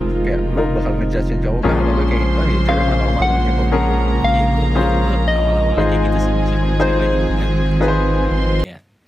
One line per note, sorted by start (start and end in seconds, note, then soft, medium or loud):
0.00 1.60 F1 medium
0.00 1.60 C3 medium
0.00 1.63 D#3 medium
0.00 1.60 F3 medium
0.00 1.60 G#3 medium
0.00 2.17 G#3 medium
0.00 1.66 C4 medium
0.00 0.57 D#4 medium
0.00 0.57 F4 medium
0.00 1.61 F4 medium
0.00 2.17 F4 medium
0.00 0.58 A#4 medium
0.00 0.54 G#5 loud
0.57 1.59 D#4 medium
0.57 1.59 F4 medium
0.57 1.59 A#4 medium
1.63 3.16 A#1 loud
1.63 3.16 A#2 medium
1.63 5.73 C#3 medium
1.63 3.16 F3 medium
1.63 8.64 F3 medium
1.63 5.73 G#3 medium
1.63 5.73 A#3 medium
1.63 2.63 C#4 medium
1.63 2.63 F4 medium
1.63 2.63 G#4 medium
1.63 2.63 A#4 medium
1.63 3.68 C5 medium
1.63 3.67 C6 medium
2.68 3.66 C#4 medium
2.68 3.67 G#4 medium
2.68 3.67 C5 medium
2.68 3.23 F5 loud
3.19 4.19 A#1 loud
3.19 4.26 F#5 loud
3.72 4.69 F3 medium
3.72 4.70 C#4 medium
3.72 4.70 G#4 medium
3.72 5.73 A#4 medium
3.72 4.70 A#4 medium
3.72 5.73 A#5 medium
4.23 5.73 A#1 loud
4.23 5.29 F5 loud
4.75 5.72 C#4 medium
4.75 5.72 F4 medium
4.75 5.72 G#4 medium
4.75 5.73 C5 medium
5.28 6.83 D#5 loud
5.76 7.26 G#1 loud
5.76 7.26 G#2 medium
5.76 8.64 D#3 medium
5.76 7.27 G#3 medium
5.76 8.64 G#3 medium
5.76 8.64 C4 medium
5.76 6.74 D#4 medium
5.76 6.74 F4 medium
5.76 8.28 G#4 medium
5.76 6.74 G#4 medium
5.76 6.74 C5 medium
5.76 8.28 G#5 medium
6.80 7.76 D#4 medium
6.80 7.76 F4 medium
6.80 7.76 G#4 medium
6.80 7.77 C5 medium
6.80 8.64 C5 medium
7.29 8.28 G#1 loud
7.80 8.64 D#4 medium
7.80 8.64 F4 medium
7.80 8.64 G#4 medium
7.80 7.88 B4 medium
7.88 8.64 C5 medium
8.31 8.64 G#1 loud
8.31 8.64 C5 medium
8.31 8.64 C6 loud